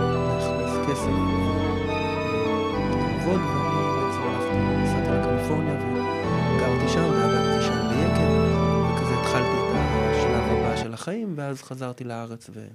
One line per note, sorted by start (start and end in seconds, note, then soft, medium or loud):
0.00 0.97 E2 medium
0.00 1.03 B2 medium
0.00 0.97 E3 medium
0.00 1.03 G3 medium
0.00 0.14 B3 medium
0.00 0.97 B3 medium
0.00 1.03 B3 medium
0.00 0.86 D4 medium
0.00 0.71 G4 medium
0.00 0.97 G4 medium
0.00 0.72 B4 medium
0.00 0.23 B4 medium
0.00 0.16 F#5 medium
0.00 0.18 D6 medium
0.00 0.15 F#6 medium
0.13 0.29 D4 medium
0.13 0.38 D5 medium
0.13 0.75 E5 medium
0.13 0.73 B5 medium
0.13 0.71 E6 medium
0.30 0.44 B3 medium
0.30 0.52 G5 medium
0.43 0.58 G3 medium
0.43 0.66 D5 medium
0.59 0.73 B3 medium
0.59 0.81 B4 medium
0.70 0.82 E3 medium
0.70 0.82 G3 medium
0.70 0.83 B3 medium
0.70 0.86 D4 medium
0.70 0.83 D4 medium
0.70 0.95 G4 medium
0.70 1.02 D5 medium
0.70 1.02 B5 medium
0.70 1.00 D6 loud
0.86 1.01 B3 medium
0.86 1.01 D4 medium
0.99 1.74 F#1 medium
0.99 1.73 F#2 medium
0.99 2.70 F#2 medium
0.99 2.76 D#3 medium
0.99 2.71 D#3 medium
0.99 1.14 A3 medium
0.99 2.70 A3 medium
0.99 2.73 A4 medium
0.99 2.70 A4 medium
0.99 1.63 C#5 loud
0.99 1.64 A5 medium
0.99 1.87 C#6 loud
1.16 1.39 F#3 medium
1.16 1.30 D#4 medium
1.29 1.44 A3 medium
1.29 1.54 A3 medium
1.45 1.60 D#4 medium
1.45 1.69 D#4 medium
1.59 1.69 D#3 medium
1.59 1.70 F#3 medium
1.59 1.70 A3 medium
1.59 1.74 A3 medium
1.59 1.70 D#4 medium
1.59 1.82 A4 medium
1.75 1.89 D#4 medium
1.75 1.98 D#4 medium
1.87 2.02 A3 medium
1.87 2.14 D#5 medium
1.87 2.11 D#5 medium
1.87 2.17 A5 medium
1.87 2.16 D#6 loud
2.02 2.16 D#4 medium
2.02 2.25 A5 medium
2.16 2.31 A3 medium
2.16 2.39 D#5 medium
2.16 2.47 D#5 medium
2.16 2.46 B5 medium
2.16 2.44 D#6 loud
2.32 2.45 D#4 medium
2.32 2.55 A4 medium
2.44 2.55 D#3 medium
2.44 2.55 F#3 medium
2.44 2.55 A3 medium
2.44 2.60 A3 medium
2.44 2.54 D#4 medium
2.44 2.68 D#4 medium
2.44 2.74 C#5 medium
2.44 2.75 A5 medium
2.44 2.74 C#6 loud
2.59 2.74 A3 medium
2.59 2.75 D#4 medium
2.73 3.48 G1 medium
2.73 3.47 G2 medium
2.73 4.46 G2 medium
2.73 6.21 E3 medium
2.73 6.19 G3 medium
2.73 2.89 G3 medium
2.73 7.06 B3 medium
2.73 6.20 G4 medium
2.73 3.34 B4 medium
2.73 6.19 B4 medium
2.73 3.35 G5 medium
2.73 3.33 B5 loud
2.89 3.12 E3 medium
2.89 3.04 B3 medium
3.04 3.27 G3 medium
3.04 3.18 E4 medium
3.17 3.33 B3 medium
3.17 3.41 E4 medium
3.30 3.42 E3 medium
3.30 3.42 G3 medium
3.30 3.41 B3 medium
3.30 3.42 G4 medium
3.30 3.55 B4 medium
3.30 4.21 D5 loud
3.30 4.23 B5 medium
3.30 4.21 D6 loud
3.34 3.48 G3 medium
3.48 3.63 B3 medium
3.48 3.72 G4 medium
3.63 3.77 E4 medium
3.63 3.87 E5 medium
3.78 3.92 B3 medium
3.78 4.02 B5 medium
3.93 4.07 G3 medium
3.93 4.17 E5 medium
4.08 4.22 B3 medium
4.08 4.32 G4 medium
4.19 4.31 E3 medium
4.19 4.31 G3 medium
4.19 4.31 B3 medium
4.19 4.32 G4 medium
4.19 4.52 C#5 medium
4.19 4.50 A5 medium
4.19 4.50 C#6 medium
4.23 4.37 E4 medium
4.23 4.45 B4 medium
4.38 4.51 B3 medium
4.38 4.61 E4 medium
4.48 5.22 G1 medium
4.48 5.21 G2 medium
4.48 4.65 G3 medium
4.48 5.10 B4 medium
4.48 5.06 G5 medium
4.48 5.08 B5 loud
4.53 6.20 G2 medium
4.66 4.89 E3 medium
4.66 4.80 B3 medium
4.80 5.03 G3 medium
4.80 4.94 E4 medium
4.93 5.08 B3 medium
4.93 5.18 E4 medium
5.05 5.18 E3 medium
5.05 5.17 G3 medium
5.05 5.22 G3 medium
5.05 5.16 B3 medium
5.05 5.16 G4 medium
5.05 5.37 G4 medium
5.05 5.35 E5 medium
5.05 5.36 G5 medium
5.10 5.32 B4 medium
5.22 5.36 B3 medium
5.22 5.45 G4 medium
5.36 5.50 E4 medium
5.36 5.59 E5 medium
5.49 5.64 B3 medium
5.49 5.74 B5 medium
5.65 5.79 G3 medium
5.65 5.88 E5 medium
5.77 5.93 B3 medium
5.77 6.02 G4 medium
5.91 6.03 E3 medium
5.91 6.03 G3 medium
5.91 6.03 B3 medium
5.91 6.07 E4 medium
5.91 6.03 G4 medium
5.91 6.26 B4 loud
5.91 6.17 B4 medium
5.91 6.24 G5 medium
5.91 6.21 B5 loud
6.06 6.22 B3 medium
6.06 6.23 E4 medium
6.20 6.95 E1 medium
6.20 6.94 E2 medium
6.20 7.05 E3 medium
6.20 6.35 G3 medium
6.20 6.92 G3 medium
6.20 10.58 G3 medium
6.20 7.06 G3 medium
6.20 7.04 A3 medium
6.20 7.04 A4 medium
6.20 9.68 A4 medium
6.20 7.05 A4 medium
6.20 6.80 A5 medium
6.20 6.81 C#6 loud
6.24 7.92 E2 medium
6.24 6.81 C#5 medium
6.36 6.61 E3 medium
6.36 6.51 A3 medium
6.53 6.75 A3 medium
6.53 6.67 C#4 medium
6.66 6.81 E4 medium
6.66 6.89 G4 medium
6.80 6.95 C#4 medium
6.80 7.03 A4 medium
6.80 7.09 E5 medium
6.80 7.12 C#6 loud
6.80 7.09 E6 loud
6.94 7.09 A3 medium
6.94 7.17 G4 medium
7.07 7.92 E3 medium
7.07 7.93 G3 medium
7.07 7.24 G3 medium
7.07 7.93 A3 medium
7.07 9.72 A3 medium
7.07 7.92 A4 medium
7.07 7.78 A4 medium
7.07 7.32 G5 medium
7.07 7.66 G5 medium
7.07 7.68 E6 loud
7.07 7.64 G6 loud
7.24 7.38 A3 medium
7.24 7.46 A5 medium
7.36 7.52 C#4 medium
7.36 7.60 G5 medium
7.51 7.67 E4 medium
7.51 7.74 A4 medium
7.63 7.80 C#4 medium
7.63 7.87 G4 medium
7.63 7.95 F#5 medium
7.63 7.95 F#6 loud
7.67 7.97 D6 medium
7.79 8.03 A3 medium
7.79 7.95 A3 medium
7.93 8.68 E1 medium
7.93 8.67 E2 medium
7.93 9.68 E2 medium
7.93 8.81 E3 medium
7.93 8.81 G3 medium
7.93 8.09 G3 medium
7.93 8.80 A3 medium
7.93 8.81 A4 medium
7.93 8.55 E5 loud
7.93 8.56 C#6 medium
7.93 8.53 E6 loud
8.07 8.32 E3 medium
8.07 8.24 A3 medium
8.23 8.47 A3 medium
8.23 8.38 C#4 medium
8.38 8.53 E4 medium
8.38 8.62 G4 medium
8.52 8.68 C#4 medium
8.52 8.76 A4 medium
8.52 8.85 D5 medium
8.52 8.85 B5 medium
8.52 8.83 D6 loud
8.68 8.84 A3 medium
8.68 8.92 G4 medium
8.81 9.71 E3 medium
8.81 8.98 G3 medium
8.81 9.71 G3 medium
8.81 9.76 G3 medium
8.81 9.70 A3 medium
8.81 9.71 A4 medium
8.81 9.76 C#5 medium
8.81 9.07 G5 medium
8.81 9.72 A5 loud
8.81 9.72 C#6 loud
8.97 9.12 A3 medium
8.97 9.23 A5 medium
9.12 9.27 C#4 medium
9.16 9.38 G5 medium
9.27 9.43 E4 medium
9.27 9.53 A4 medium
9.42 9.57 C#4 medium
9.42 9.68 G4 medium
9.58 9.71 A3 medium
9.58 9.75 A3 medium
9.72 10.47 D2 medium
9.72 10.84 D2 medium
9.72 10.48 D2 medium
9.72 10.63 D3 medium
9.72 10.62 F#3 medium
9.72 10.63 F#3 medium
9.72 10.60 A3 medium
9.72 9.87 A3 medium
9.72 10.84 A3 medium
9.72 10.84 A4 medium
9.72 10.60 A4 medium
9.72 10.61 A4 medium
9.72 10.62 B4 loud
9.72 10.65 G5 loud
9.72 10.64 B5 loud
9.88 10.12 A2 medium
9.88 10.03 D4 medium
10.03 10.27 A3 medium
10.03 10.18 F#4 medium
10.20 10.34 D4 medium
10.20 10.43 F#4 medium
10.33 10.48 A3 medium
10.33 10.58 A4 medium
10.47 10.62 D4 medium
10.47 10.71 F#4 medium
10.62 10.84 D3 medium
10.62 10.84 F#3 medium
10.62 10.84 A3 medium
10.62 10.77 F#4 medium
10.62 10.84 A4 medium
10.62 10.84 A4 loud
10.62 10.84 A4 medium
10.62 10.84 F#5 medium
10.62 10.84 F#5 loud
10.62 10.84 A5 loud
10.77 10.84 D4 medium
10.77 10.84 A5 medium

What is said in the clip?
להכניס כסף ולעבוד, אה, ואני בעצם הלכתי, נסעתי לקליפורניה וגרתי שם ועבדתי שם ביקב, וכזה התחלתי את השלב הבא של החיים, ואז חזרתי לארץ ו...